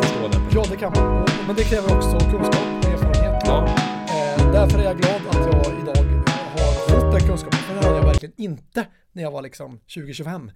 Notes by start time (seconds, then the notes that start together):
Already playing: G#3 D#4 F#4 B4
0.02 snare, clap, closed hi-hat
0.32 kick, closed hi-hat
0.52 B1, kick
0.64 closed hi-hat
0.92 G#1 G#3 D#4 F#4, kick, closed hi-hat
0.96 B4
1.27 snare, clap, closed hi-hat
1.58 F#1, open hi-hat
1.86 G#1 G#3 D#4 F#4, kick, closed hi-hat
1.90 B4
2.20 kick, closed hi-hat
2.39 G#3 D#4 F#4
2.43 B4
2.52 snare, clap, closed hi-hat
2.82 C#5, kick, closed hi-hat
3.01 F#1 D#5, kick
3.12 D#5, kick, closed hi-hat
3.33 F#5
3.43 G#1 G#3 D#4 F#4, closed hi-hat
3.47 B4
3.66 G#5, snare
3.75 F#5, snare, clap, closed hi-hat
4.07 A#5, open hi-hat
4.36 C#2 C#3 C#4 D#4, kick, closed hi-hat
4.40 B4
4.45 E4
4.70 kick, closed hi-hat
5.02 snare, clap, closed hi-hat
5.31 C#3 C#4 D#4, kick, closed hi-hat
5.35 B4
5.40 E4
5.52 D#2, kick
5.64 closed hi-hat
5.95 C#2, kick, closed hi-hat
6.27 E5 G#5, snare, clap, closed hi-hat
6.57 B1 C#5 E5, open hi-hat
6.76 A#4 C#5
6.87 D#2 D#3 D#4 G4, kick, closed hi-hat
6.91 C#5
7.20 kick, closed hi-hat
7.52 snare, clap, closed hi-hat
7.80 D#3 D#4 G4, kick, closed hi-hat
7.85 C#5
8.02 C#2, kick
8.14 kick, closed hi-hat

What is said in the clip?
förstå den personen? Ja, det kan man. Och, och, men det kräver också kunskap och erfarenhet. Ja, Eh, därför är jag glad att jag idag eh, har fått den kunskapen, för det hade jag verkligen inte när jag var liksom 2025.